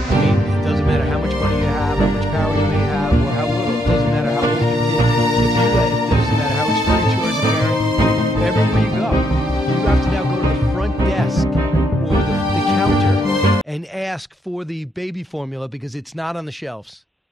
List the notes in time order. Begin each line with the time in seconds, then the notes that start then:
Already playing: D#3 C4, riser
0.11 G1 G2 D3 G3 A#3 D4 G4 D5 G5, taiko, sub drop
0.29 G2 A#3 D4
0.49 G2
0.67 G2 G3 A#3 D4
0.86 G1 G2 G3 A#3 D4, taiko
1.05 G2 A#3 D4
1.24 G3 C5 C6
1.42 G2 G3 A#3 D4
1.61 G2 A#4 A#5
1.80 G2
1.99 G1 G2 G3 A#3 D4
2.17 G2 G3 A#3 D4
2.36 G1 G2 A#3 D4 G4 A4 A5
2.55 G2 G3 A#3 D4
2.74 G1 G2 A#3 D4 G4 G5
2.92 G3 F4 F5
3.11 A#1 A#2 A#3 D4 F4, taiko
3.30 A#2 A#3 D4
3.49 A#2
3.67 A#2 A#3 D4 F4
3.86 A#1 A#2 A#3 D4, taiko
4.04 A#2 A#3 D4
4.24 A#3 F4 F5
4.42 A#2 A#3 D4
4.61 A#2 A#4 A#5, taiko low-mid
4.80 A#2
4.98 A#1 A#2 A#3 D4
5.17 A#2 A#3 D4 F4, taiko low-mid
5.36 A#1 A#2 A#3 D4 A#4
5.55 A#2 A#3 D4
5.73 A#1 A#2 A#3 D4 A#4
5.93 A#3, taiko low-mid
6.11 A1 A2 D#3 A3 C4 D#4 A4 C5 A5, taiko
6.30 A2 C4 D#4
6.49 A2
6.67 A2 A3 C4 D#4
6.86 A1 A2 A3 C4 D#4, taiko
7.05 A2 C4 D#4
7.23 A3 D5 D6
7.42 A2 A3 C4 D#4
7.61 A2 C5 C6, taiko low-mid
7.80 A2
7.98 A1 A2 A3 C4 D#4
8.17 A2 A3 C4 D#4, taiko low-mid
8.35 A1 A2 C4 D#4 A4 A5
8.54 A2 A3 C4 D#4
8.74 A1 A2 C4 D#4 G4 A4 G5
8.93 A3 F4 F5, taiko low-mid
9.11 C2 C3 C4 D4 D#4 G4 G5, taiko
9.31 C2 C3 D#3 C4 D#4
9.49 C2
9.68 C3 G3 C4 D#4
9.86 C2 C3 C4 D#4, taiko
10.05 C2 C3 D#3 C4 D#4
10.24 C3
10.43 C2 C3 C4 D#4
10.62 C2, taiko low-mid
10.80 C2
10.99 C2 C3 C4 D#4
11.18 C3 G3 C4 D#4, taiko low-mid
11.36 C2 C3 C4 D#4, taiko mid
11.55 C2 C3 C4 D#4, taiko mid
11.74 C2 C3 C4 D#4, taiko mid
11.92 C3, taiko low
12.11 G1 G2 D3 G3 A#3 D4 G4 D5 G5, taiko
12.30 G2 A#3 D4
12.49 G2
12.68 G2 G3 A#3 D4
12.86 G1 G2 G3 A#3 D4, taiko
13.05 G2 A#3 D4
13.24 G3 C5 C6
13.43 G2 G3 A#3 D4